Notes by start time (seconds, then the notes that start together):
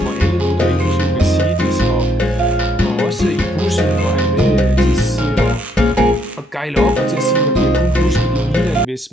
0.00 D#2 G#3 C#4 F4 C#5
0.20 F2 F3 G#3 C#4 F4, cowbell, short guiro, claves
0.40 G#4, short guiro
0.59 C3 D#3 G#3 C4 D#4 F4, cowbell, long guiro
0.80 C5, claves
1.00 cowbell, short guiro
1.20 F2 D#3 G#3 C4 F4 D#5, short guiro
1.40 muted steel-string acoustic guitar stroke, cowbell, long guiro
1.59 D#3 G#3 C4 F4 C5, cowbell, claves
1.79 A#1 D#3 G#3 C4 F4, cowbell, short guiro
2.00 short guiro
2.19 F3 G#3 C#4 F4, cowbell, long guiro, claves
2.39 F4
2.59 cowbell, short guiro
2.79 A#2 G#3 C#4 F4 C#5, cowbell, short guiro
2.99 G#4, muted steel-string acoustic guitar stroke, cowbell, long guiro, claves
3.19 G2 G#3 C#4 F4 C#5
3.39 F2 F3 G#3 C#4 F4, cowbell, short guiro, claves
3.58 G#4, short guiro
3.78 C3 D#3 G#3 C4 D#4 F4, cowbell, long guiro
3.98 C5, claves
4.18 cowbell, short guiro
4.37 C2 D#3 G#3 C4 F4 D#5, short guiro
4.58 muted steel-string acoustic guitar stroke, cowbell, long guiro
4.77 D#3 G#3 C4 F4 C5, cowbell, claves
4.98 A#1 D#3 G#3 C4 F4, cowbell, short guiro
5.18 C#4, short guiro
5.37 A#1 G#3 A#3 C#4 F4 G#4 A#4, cowbell, long guiro, claves
5.77 A#1 G#3 A#3 C#4 F4 G#4 A#4, cowbell, long guiro, claves
5.97 A#1 G#3 A#3 C#4 F4 G#4 A#4, cowbell, long guiro, claves
6.76 A#1 G#3 A#3 C#4 F4 G#4 A#4, cowbell, long guiro, claves
6.96 C3 D#3 G#3 C4 D#4 F4, cowbell, long guiro
7.17 C5, claves
7.35 cowbell, short guiro
7.55 C2 D#3 G#3 C4 F4 D#5, short guiro
7.75 muted steel-string acoustic guitar stroke, cowbell, long guiro
7.95 D#3 G#3 C4 F4 C5, cowbell, claves
8.14 A#1 D#3 G#3 C4 F4, cowbell, short guiro
8.35 short guiro
8.54 F3 G#3 C#4 F4, cowbell, long guiro, claves
8.75 F4